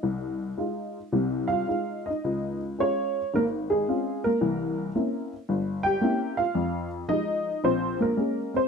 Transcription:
X:1
M:4/4
L:1/8
Q:"Swing" 1/4=111
K:Fm
V:1 name="Honky-tonk piano"
e4- e [Ff]2 [Ee]- | [Ee] z d2 [B,B] [A,A]2 [B,B]- | [B,B]3 z2 [Gg]2 [Ff]- | [Ff] z [Ee]2 [Cc] [B,B]2 [Cc] |]
V:2 name="Honky-tonk piano"
C,,2 [A,EF] z [C,,C,]2 [A,EF] z | D,,2 [A,DF] z A,,,2 [CDF] z | [C,,=E,]2 [B,CD=E] z G,,,2 [B,CDE] z | F,,2 [F,A,] z B,,,2 [A,B,D] z |]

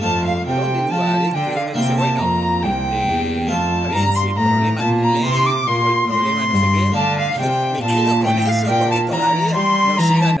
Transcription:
X:1
M:4/4
L:1/16
Q:1/4=69
K:F
V:1 name="Flute"
a f g2 a2 g f g a b2 g4 | a2 b c' b2 a b c' d' c'2 c'3 z | [K:Dm] a f g2 a2 g f g a b2 c'2 b a |]
V:2 name="Violin"
a f g2 a2 g f g a b2 g4 | a2 b c' b2 a b c' d' c'2 c'4 | [K:Dm] a f g2 a2 g f g a b2 c'2 b a |]
V:3 name="Harpsichord"
[A,Fc]8 [B,Ec]8 | [A,Fc]16 | [K:Dm] [A,Fd]8 [Fd]8 |]
V:4 name="Harpsichord" clef=bass
F,,2 C,2 F,2 D,2 C,2 F,,2 C,,2 E,,2 | F,,2 G,,2 A,,2 B,,2 C,2 B,,2 A,,2 G,,2 | [K:Dm] D,2 C,2 B,,2 A,,2 B,,2 E,2 G,2 E,2 |]
V:5 name="Cello" clef=bass
F,,2 C,2 F,2 D,2 C,2 F,,2 C,,2 E,,2 | F,,2 G,,2 A,,2 B,,2 C,2 B,,2 A,,2 G,,2 | [K:Dm] D,2 C,2 B,,2 A,,2 B,,2 E,2 G,2 E,2 |]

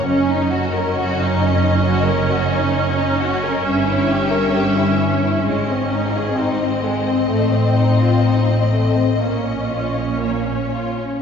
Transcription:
X:1
M:4/4
L:1/16
Q:1/4=65
K:Ebdor
V:1 name="Violin section"
e16 | =e8 _e8- | e12 d4 |]
V:2 name="Violin section"
D E G B G E D E G B G E D E G B | D =E =G B G E D E A, C _E A E C A, C | =A, C E F E C A, C B, D F D B, D F D |]
V:3 name="Viola section"
D16- | D12 C4- | C8 D8 |]
V:4 name="Cello section" clef=bass
G,,16 | =G,,8 A,,8 | =A,,8 B,,8 |]
V:5 name="Double bass section" clef=bass
G,,,16 | =G,,,8 A,,,8 | =A,,,8 B,,,8 |]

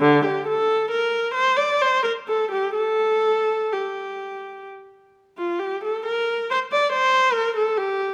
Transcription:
X:1
M:3/4
L:1/16
Q:1/4=67
K:Gm
V:1 name="Viola"
D, G A2 B2 c d c B A G | A4 G4 z3 F | G A B2 c d c2 B A G2 |]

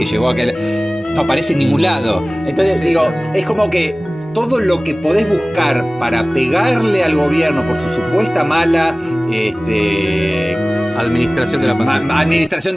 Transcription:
X:1
M:5/4
L:1/16
Q:1/4=120
K:E
V:1 name="Violin"
B2 c2 d4 e2 d2 c2 B2 A2 F2- | F12- F2 z2 c4 | d2 e2 f4 g2 z6 c4 | d2 e2 f4 g2 z6 B4 |
c2 d6 e4 f3 e3 d2 |]
V:2 name="Viola"
z16 z4 | z16 z4 | G4 F16- | F16- F4 |
F16- F4 |]
V:3 name="Marimba"
z2 B2 E4 E2 F2 E4 D2 D2 | z2 B2 F4 F2 G2 F4 D2 D2 | z2 B2 E4 E2 F2 E4 D2 D2 | z2 B2 E4 E2 F2 E4 D2 D2 |
z2 B2 E4 E2 F2 E4 D2 D2 |]
V:4 name="Cello" clef=bass
E,,4 G,,4 E,,4 G,,4 E,,4 | E,,4 D,4 E,,4 D,4 E,,4 | E,,4 B,,4 E,,4 B,,4 E,,4 | E,,4 B,,4 E,,4 B,,4 E,,4 |
E,,4 G,,4 E,,4 G,,4 E,,4 |]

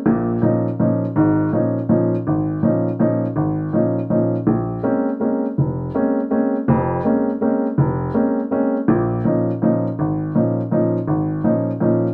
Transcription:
X:1
M:3/4
L:1/8
Q:"Swing" 1/4=163
K:Db
V:1 name="Upright piano"
[B,,,B,,]2 [B,,F,DE] z [B,,F,DE] z | [A,,,A,,]2 [B,,F,DE] z [B,,F,DE] z | A,,,2 [B,,F,DE] z [B,,F,DE] z | A,,,2 [B,,F,DE] z [B,,F,DE] z |
B,,,2 [A,B,CD] z [A,B,CD] z | F,,,2 [A,B,CD] z [A,B,CD] z | [F,,,F,,]2 [A,B,CD] z [A,B,CD] z | F,,,2 [A,B,CD] z [A,B,CD] z |
[B,,,B,,]2 [B,,F,DE] z [B,,F,DE] z | A,,,2 [B,,F,DE] z [B,,F,DE] z | A,,,2 [B,,F,DE] z [B,,F,DE] z |]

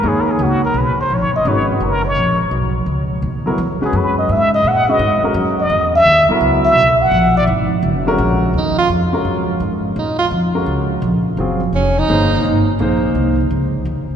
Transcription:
X:1
M:4/4
L:1/8
Q:"Swing" 1/4=169
K:C#dor
V:1 name="Muted trumpet"
(3G A G F A B ^B c d | c F A c2 z3 | z4 z G B d | e d f d2 z2 d- |
d e2 c z e2 f- | f =d z6 | [K:Ebdor] z8 | z8 |
z8 | z8 |]
V:2 name="Upright piano"
[A,DGc]3 z4 z | [G,CFB]3 z4 z | z3 [F,B,EA] z [G,CFB]3 | z3 [G,CFB] z [G,CFA]3 |
z3 [F,B,EA]3 z2 | z4 z [G,CFA]3 | [K:Ebdor] z3 [A,DGB]3 z2 | z3 [A,DGB]3 z2 |
[G,CFA] z3 [B,EAc]3 z | [B,EAc]3 z4 z |]
V:3 name="Tenor saxophone"
z8 | z8 | z8 | z8 |
z8 | z8 | [K:Ebdor] E F z6 | E F z6 |
z2 D E3 z2 | z8 |]
V:4 name="Upright bass" clef=bass
D,,2 C,,2 B,,, z (3A,,, G,,, F,,, | G,,,2 F,,,2 A,,,2 B,,,2 | C,,2 D,,2 E,, z F,,2 | G,,2 A,,2 G,, z F,,2 |
E,,2 D,, z C,,2 B,,,2 | A,,,2 G,,,2 F,,,2 A,,,2 | [K:Ebdor] E,,2 F,,2 G,,2 A,,2 | B,,2 F,,2 D,,2 B,,,2 |
G,,,2 F,,,2 =G,,,2 A,,, z | B,,,2 C,,2 D,,2 E,, z |]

